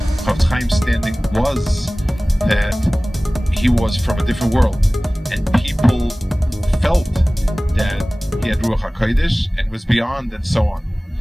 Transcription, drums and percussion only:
0.08 closed hi-hat
0.18 open hi-hat
0.29 closed hi-hat
0.40 kick, closed hi-hat
0.51 closed hi-hat, mid tom
0.61 open hi-hat
0.72 closed hi-hat
0.82 kick, closed hi-hat
0.93 closed hi-hat
1.03 mid tom, open hi-hat
1.14 closed hi-hat
1.24 kick, closed hi-hat
1.35 closed hi-hat
1.45 open hi-hat
1.56 closed hi-hat, mid tom
1.66 kick, closed hi-hat
1.77 closed hi-hat
1.87 open hi-hat
1.98 closed hi-hat
2.09 kick, closed hi-hat, mid tom
2.20 closed hi-hat
2.30 open hi-hat
2.41 closed hi-hat
2.51 kick, closed hi-hat
2.62 closed hi-hat, mid tom
2.72 open hi-hat
2.83 closed hi-hat
2.93 kick, closed hi-hat
3.04 closed hi-hat
3.14 mid tom, open hi-hat
3.25 closed hi-hat
3.35 kick, closed hi-hat
3.46 closed hi-hat
3.56 open hi-hat
3.67 closed hi-hat, mid tom
3.78 kick, closed hi-hat
3.89 closed hi-hat
3.99 open hi-hat
4.10 closed hi-hat
4.20 kick, closed hi-hat, mid tom
4.31 closed hi-hat
4.41 open hi-hat
4.52 closed hi-hat
4.62 kick, closed hi-hat
4.73 closed hi-hat, mid tom
4.83 open hi-hat
4.94 closed hi-hat
5.04 kick, closed hi-hat
5.15 closed hi-hat
5.26 mid tom, open hi-hat
5.36 closed hi-hat
5.47 kick, closed hi-hat
5.58 closed hi-hat
5.68 open hi-hat
5.79 closed hi-hat, mid tom
5.89 kick, closed hi-hat
6.00 closed hi-hat
6.10 open hi-hat
6.21 closed hi-hat
6.31 kick, closed hi-hat, mid tom
6.42 closed hi-hat
6.52 open hi-hat
6.63 closed hi-hat
6.73 kick, closed hi-hat, mid tom
6.84 closed hi-hat
6.95 open hi-hat
7.06 closed hi-hat
7.16 kick, closed hi-hat
7.27 closed hi-hat, mid tom
7.37 open hi-hat
7.48 closed hi-hat
7.58 kick, closed hi-hat
7.69 closed hi-hat
7.79 mid tom, open hi-hat
7.90 closed hi-hat
8.00 kick, closed hi-hat
8.11 closed hi-hat
8.21 open hi-hat
8.32 closed hi-hat, mid tom
8.42 kick, closed hi-hat
8.53 closed hi-hat
8.64 open hi-hat

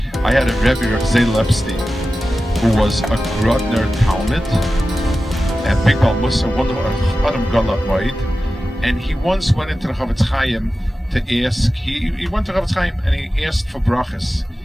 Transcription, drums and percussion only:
0.14 kick, closed hi-hat, ride, tambourine
0.31 kick, closed hi-hat, ride
0.41 tambourine
0.48 snare, closed hi-hat, ride, tambourine
0.66 kick, closed hi-hat, ride
0.75 tambourine
0.83 closed hi-hat, ride, tambourine
1.00 snare, closed hi-hat, ride, tambourine
1.17 snare, closed hi-hat, ride, tambourine
1.35 open hi-hat, ride
1.44 tambourine
1.52 kick, closed hi-hat, ride, tambourine
1.69 closed hi-hat, ride
1.79 tambourine
1.86 snare, closed hi-hat, ride, tambourine
2.04 kick, closed hi-hat, ride
2.13 tambourine
2.21 closed hi-hat, open hi-hat, tambourine
2.31 snare
2.38 kick, closed hi-hat, ride, tambourine
2.56 snare, closed hi-hat, ride, tambourine
2.64 snare
2.73 open hi-hat, ride
2.82 snare, tambourine
2.90 kick, closed hi-hat, ride, tambourine
3.07 kick, closed hi-hat, ride
3.17 tambourine
3.25 snare, closed hi-hat, ride, tambourine
3.42 kick, closed hi-hat, ride
3.51 tambourine
3.59 closed hi-hat, ride, tambourine
3.76 snare, closed hi-hat, ride, tambourine
3.93 snare, closed hi-hat, ride, tambourine
4.10 open hi-hat, ride
4.20 tambourine
4.27 kick, closed hi-hat, ride, tambourine
4.45 closed hi-hat, ride
4.54 tambourine
4.62 snare, closed hi-hat, ride, tambourine
4.80 kick, closed hi-hat, ride
4.89 tambourine
4.97 closed hi-hat, open hi-hat, tambourine
5.07 snare
5.14 kick, closed hi-hat, ride, tambourine
5.31 snare, closed hi-hat, ride, tambourine
5.41 snare
5.49 open hi-hat, ride
5.58 snare, tambourine
5.66 kick, crash
6.18 mid tom
6.27 floor tom
6.35 kick

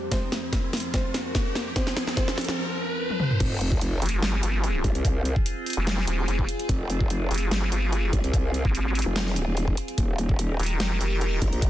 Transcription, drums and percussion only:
0.11 kick, snare, closed hi-hat
0.32 snare, closed hi-hat
0.53 kick, snare, closed hi-hat
0.73 snare, closed hi-hat
0.77 closed hi-hat
0.80 closed hi-hat
0.94 kick, snare, closed hi-hat
1.14 snare, closed hi-hat
1.35 kick, snare, closed hi-hat
1.55 snare, closed hi-hat
1.76 kick, snare, closed hi-hat
1.87 snare
1.97 snare, closed hi-hat
2.07 snare
2.17 kick, snare, closed hi-hat
2.28 snare
2.38 snare, closed hi-hat
2.41 closed hi-hat
2.44 closed hi-hat
2.48 snare
3.10 high tom
3.20 mid tom
3.31 mid tom
3.40 kick, closed hi-hat, crash
3.61 closed hi-hat
3.72 kick
3.81 closed hi-hat
4.02 closed hi-hat
4.06 closed hi-hat
4.09 closed hi-hat
4.22 snare, closed hi-hat
4.43 closed hi-hat
4.64 closed hi-hat
4.84 kick, closed hi-hat
4.95 closed hi-hat
5.05 kick, closed hi-hat
5.25 closed hi-hat
5.36 kick
5.46 closed hi-hat
5.66 closed hi-hat
5.70 closed hi-hat
5.73 closed hi-hat
5.87 snare, closed hi-hat
5.98 snare
6.07 closed hi-hat
6.28 closed hi-hat
6.39 kick
6.49 closed hi-hat
6.59 closed hi-hat
6.69 kick, closed hi-hat
6.90 closed hi-hat
7.01 kick
7.10 closed hi-hat
7.31 closed hi-hat
7.34 closed hi-hat
7.38 closed hi-hat
7.51 snare, closed hi-hat
7.72 closed hi-hat
7.92 closed hi-hat
8.13 kick, closed hi-hat
8.24 closed hi-hat
8.33 kick, closed hi-hat
8.54 closed hi-hat
8.65 kick
8.75 closed hi-hat
8.95 closed hi-hat
8.99 closed hi-hat
9.02 closed hi-hat
9.16 snare, closed hi-hat
9.27 snare
9.36 closed hi-hat
9.57 closed hi-hat
9.68 kick
9.77 closed hi-hat
9.88 closed hi-hat
9.98 kick, closed hi-hat
10.18 closed hi-hat
10.29 kick
10.39 closed hi-hat
10.60 closed hi-hat
10.63 closed hi-hat
10.66 closed hi-hat
10.80 snare, closed hi-hat
11.01 closed hi-hat
11.21 closed hi-hat
11.42 kick, closed hi-hat
11.53 closed hi-hat
11.62 kick, closed hi-hat

